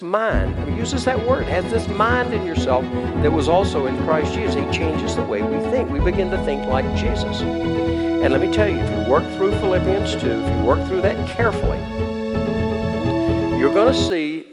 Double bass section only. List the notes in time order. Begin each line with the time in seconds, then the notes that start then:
0.34 E1
3.16 E1
5.99 E1
6.70 E1
6.93 E1
7.17 E1
7.40 E1
7.64 E1
7.88 E1
8.35 E1
8.58 E1
8.82 E1
9.52 E1
9.76 E1
10.01 E1
10.24 E1
10.48 E1
10.71 E1
11.18 E1
11.40 E1
11.64 E1
12.34 E1
12.58 E1
12.82 E1
13.06 E1
13.28 E1
13.51 E1
13.98 E1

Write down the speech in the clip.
mind. I mean, uses that word. Has this mind in yourself that was also in Christ Jesus. He changes the way we think. We begin to think like Jesus. And let me tell you, if you work through Philippians 2, if you work through that carefully, you're going to see